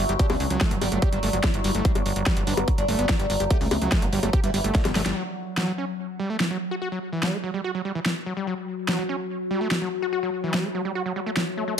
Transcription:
Already playing: synth drone F#3
0.09 analog synth bass G1, acid bass G4, closed hi-hat
0.19 oud D4, acid bass G4, kick, closed hi-hat
0.30 analog synth bass C#2, acid bass G3, open hi-hat, high bongo
0.40 analog synth bass C#2, open hi-hat
0.50 analog synth bass C#2, acid bass F#3, closed hi-hat
0.61 acid bass A3, kick, snare, closed hi-hat
0.71 analog synth bass G1, acid bass B3, closed hi-hat
0.81 analog synth bass G1, acid bass G3, oud D4, open hi-hat, high bongo
0.92 analog synth bass G1, acid bass A3, closed hi-hat
1.02 acid bass G4, kick, closed hi-hat
1.13 analog synth bass G1, acid bass G3, oud D4, closed hi-hat
1.23 analog synth bass G1, acid bass A3, open hi-hat
1.33 analog synth bass G1, acid bass F#3, closed hi-hat
1.44 oud E4, kick, snare, closed hi-hat, high bongo
1.54 analog synth bass G1, closed hi-hat
1.64 analog synth bass G1, acid bass G3, open hi-hat
1.75 analog synth bass G1, acid bass A3, closed hi-hat
1.85 acid bass G3, oud D4, kick, closed hi-hat
1.95 analog synth bass G1, closed hi-hat, high bongo
2.06 analog synth bass G1, open hi-hat
2.16 analog synth bass G1, closed hi-hat
2.26 acid bass G3, kick, snare, closed hi-hat
2.37 analog synth bass G1, acid bass G3, closed hi-hat
2.47 analog synth bass G1, oud B3, acid bass D4, open hi-hat
2.57 analog synth bass G1, closed hi-hat, high bongo
2.68 kick, closed hi-hat
2.78 analog synth bass G1, oud D4, closed hi-hat
2.88 analog synth bass G1, acid bass A3, open hi-hat
2.99 analog synth bass G1, acid bass B3, closed hi-hat
3.09 oud D4, kick, snare, closed hi-hat, high bongo
3.19 analog synth bass G1, acid bass G3, closed hi-hat
3.30 analog synth bass G1, open hi-hat
3.40 analog synth bass G1, acid bass G4, closed hi-hat
3.50 oud A3, acid bass G4, kick, closed hi-hat
3.61 analog synth bass C#2, acid bass G3, open hi-hat
3.71 analog synth bass C#2, open hi-hat, high bongo
3.82 analog synth bass C#2, acid bass F#3, closed hi-hat
3.92 acid bass A3, kick, snare, closed hi-hat
4.02 analog synth bass G1, acid bass B3, closed hi-hat
4.13 analog synth bass G1, oud F#3, acid bass G3, open hi-hat
4.23 analog synth bass G1, acid bass A3, closed hi-hat, high bongo
4.33 acid bass G4, kick, closed hi-hat
4.44 analog synth bass G1, oud E3, acid bass G3, closed hi-hat
4.54 analog synth bass G1, acid bass G3, open hi-hat
4.64 analog synth bass G1, acid bass A3, closed hi-hat
4.75 oud D3, kick, snare, closed hi-hat
4.85 analog synth bass G1, snare, closed hi-hat, high bongo
4.95 analog synth bass G1, acid bass A3, snare, open hi-hat
5.06 analog synth bass G1, acid bass G3, snare, closed hi-hat
5.16 acid bass F#3, synth drone F#3
5.57 acid bass F#3, snare
5.68 acid bass F#3
5.78 acid bass C#4
6.20 acid bass G3
6.30 acid bass A3
6.40 snare
6.51 acid bass F#3
6.71 acid bass F#4
6.82 acid bass F#4
6.92 acid bass F#3
7.13 acid bass E3
7.23 acid bass G3, snare
7.33 acid bass A3
7.44 acid bass F#3
7.54 acid bass G3
7.64 acid bass F#4
7.75 acid bass F#3
7.85 acid bass G3
7.95 acid bass E3
8.06 snare
8.26 acid bass F#3
8.37 acid bass G3
8.47 acid bass F#3
8.88 acid bass F#3, snare
8.99 acid bass F#3
9.09 acid bass C#4
9.51 acid bass G3
9.61 acid bass A3
9.71 snare
9.82 acid bass F#3
10.02 acid bass F#4
10.13 acid bass F#4
10.23 acid bass F#3
10.44 acid bass E3
10.54 acid bass G3, snare
10.64 acid bass A3
10.75 acid bass F#3
10.85 acid bass G3
10.95 acid bass F#4
11.06 acid bass F#3
11.16 acid bass G3
11.26 acid bass A3
11.37 snare
11.57 acid bass A3
11.68 acid bass A3

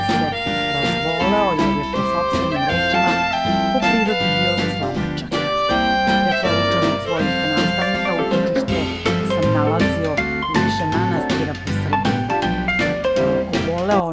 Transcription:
Already playing: upright bass G1, clarinet D5, fiddle G5
0.08 steel-string acoustic guitar D3 F3 A#3 D4 G4, snare, closed hi-hat
0.32 clarinet A#4, fiddle F5
0.45 upright bass D2, steel-string acoustic guitar D3 F3 A#3 D4 G4, kick, open hi-hat
0.82 steel-string acoustic guitar D3 F3 A#3 D4 G4, snare, closed hi-hat
1.09 open hi-hat
1.19 upright bass C2, steel-string acoustic guitar C3 G3 C4 E4 G4, clarinet E4, fiddle A4, kick, open hi-hat
1.55 upright bass C2, steel-string acoustic guitar C3 G3 C4 E4 G4, clarinet E4, fiddle A4, snare, closed hi-hat
1.83 open hi-hat
1.93 upright bass D2, steel-string acoustic guitar C3 G3 C4 E4 G4, clarinet G4, fiddle C5, kick, open hi-hat
2.32 upright bass E2, steel-string acoustic guitar C3 G3 C4 E4 G4, snare, closed hi-hat
2.51 clarinet C5 D5, fiddle E5
2.56 fiddle G5
2.67 upright bass F2, steel-string acoustic guitar F3 C4 E4 A4, clarinet C5, fiddle F5, kick, open hi-hat
2.93 upright piano F3 A3 C4 F4, clarinet F5, fiddle A5
3.07 steel-string acoustic guitar F3 C4 E4 A4, snare, closed hi-hat
3.31 clarinet E5, fiddle G5, open hi-hat
3.45 upright bass C2, steel-string acoustic guitar F3 C4 E4 A4, kick, open hi-hat
3.81 steel-string acoustic guitar F3 C4 E4 A4, clarinet F5, fiddle A5, snare, closed hi-hat
4.06 clarinet B4, fiddle F5, open hi-hat
4.20 upright bass G2, steel-string acoustic guitar D3 F3 B3 D4 G4, kick, open hi-hat
4.57 steel-string acoustic guitar D3 F3 B3 D4 G4, snare, closed hi-hat
4.81 upright piano G3 B3 D4 F4 G4, open hi-hat
4.94 upright bass D2, steel-string acoustic guitar D3 F3 B3 D4 G4, kick, open hi-hat
5.32 steel-string acoustic guitar D3 F3 B3 D4 G4, clarinet G4, fiddle D5, snare, closed hi-hat
5.57 open hi-hat
5.69 upright bass C2, steel-string acoustic guitar C3 G3 A#3 E4 G4, clarinet C5, fiddle G5, kick, open hi-hat
6.06 steel-string acoustic guitar C3 G3 A#3 E4 G4, snare, closed hi-hat
6.31 clarinet C5, fiddle E5, open hi-hat
6.43 upright bass G1, steel-string acoustic guitar C3 G3 A#3 E4 G4, clarinet A#4, fiddle D5, kick, open hi-hat
6.68 upright piano G3 A#3 C4 E4 G4
6.81 steel-string acoustic guitar C3 G3 A#3 E4 G4, snare, closed hi-hat
7.05 clarinet A4, fiddle C5, open hi-hat
7.18 upright bass F2, steel-string acoustic guitar F3 G3 C4 G4 A4, clarinet C5, fiddle F5, kick, open hi-hat
7.56 steel-string acoustic guitar F3 G3 C4 G4 A4, snare, closed hi-hat
7.81 electric slide guitar D5, open hi-hat
7.94 upright bass C2, steel-string acoustic guitar F3 G3 C4 G4 A4, electric slide guitar F5, kick, open hi-hat
8.05 electric slide guitar D5
8.16 upright piano G3 A3 C4 F4 G4, electric slide guitar A4
8.31 steel-string acoustic guitar F3 G3 C4 G4 A4, electric slide guitar C5, snare
8.43 high tom
8.56 high tom
8.68 upright bass F2, steel-string acoustic guitar F3 G3 C4 G4 A4, upright piano G3 A3 C4 F4 G4, kick, crash
9.05 upright bass G2, steel-string acoustic guitar F3 G3 C4 G4 A4, upright piano G3 A3 C4 F4 G4, electric slide guitar A4, kick, snare, hi-hat pedal, ride
9.30 electric slide guitar C5, ride
9.42 upright bass A2, steel-string acoustic guitar F3 G3 C4 G4 A4, kick, ride
9.67 electric slide guitar A4
9.79 upright bass F2, steel-string acoustic guitar F3 G3 C4 G4 A4, electric slide guitar D5, kick, snare, hi-hat pedal, ride
10.04 ride
10.16 upright bass D2, steel-string acoustic guitar D3 A3 C4 F#4 A4, electric slide guitar F5, kick, ride
10.42 electric slide guitar C6
10.54 upright bass G1, steel-string acoustic guitar D3 A3 C4 F#4 A4, electric slide guitar A5, kick, snare, hi-hat pedal, ride
10.79 ride
10.92 upright bass A1, steel-string acoustic guitar D3 A3 C4 F#4 A4, kick, ride
11.15 upright piano F#3 A3 C4 D4 F#4
11.29 upright bass F#1, steel-string acoustic guitar D3 A3 C4 F#4 A4, kick, snare, hi-hat pedal, ride
11.55 ride
11.67 upright bass G1, steel-string acoustic guitar D3 F3 B3 D4 G4, kick, ride
11.93 electric slide guitar A5
12.04 upright bass A1, steel-string acoustic guitar D3 F3 B3 D4 G4, electric slide guitar G5, kick, snare, hi-hat pedal, ride
12.29 upright piano G3 B3 D4 F4 G4, electric slide guitar A5, muted upright bass stroke, ride
12.41 upright bass B1, steel-string acoustic guitar D3 F3 B3 D4 G4, electric slide guitar G5, kick, ride
12.68 electric slide guitar F5
12.78 upright bass D2, steel-string acoustic guitar D3 F3 B3 D4 G4, electric slide guitar D5, kick, snare, hi-hat pedal, ride
13.04 electric slide guitar C5, ride
13.16 upright bass E2, steel-string acoustic guitar C3 G3 A#3 E4 G4, upright piano G3 A#3 C4 E4 G4, kick, ride
13.53 upright bass F2, steel-string acoustic guitar C3 G3 A#3 E4 G4, kick, snare, hi-hat pedal, ride
13.78 ride
13.90 upright bass G2, steel-string acoustic guitar C3 G3 A#3 E4 G4, upright piano G3 A#3 C4 E4 G4, kick, ride

